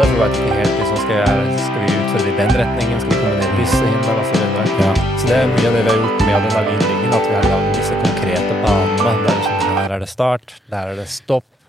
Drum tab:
HH |x-x-x-x-x-x-x-x-|x-x-x-x-x-x-x---|x-x-x-x-x-x-x-x-|x-x-x-x-x-x-x-x-|
SD |----o-------o---|----o-------o-oo|----o-------o---|----o-------o---|
BD |o-------o-------|o-------o-------|o-------o-------|o-------o-------|